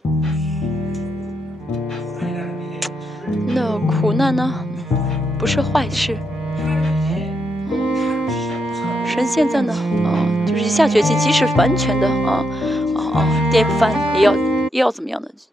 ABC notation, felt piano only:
X:1
M:3/4
L:1/8
Q:1/4=110
K:Eb
V:1 name="Felt piano" clef=bass
E,,2 B,,4 | B,,2 F,4 | A,,2 E,4 | C,,2 G,,4 |
E,,2 G,2 [EB]2 | B,,2 F,2 [DB]2 | A,,2 A,2 [E,c]2 | C,,2 G,2 [Ed]2 |
E,,2 G,2 [EB]2 |]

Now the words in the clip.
那苦难呢？不是坏事，嗯，神现在呢，嗯，就是一下决心，即使完全的啊啊啊颠翻，也要也要怎么样的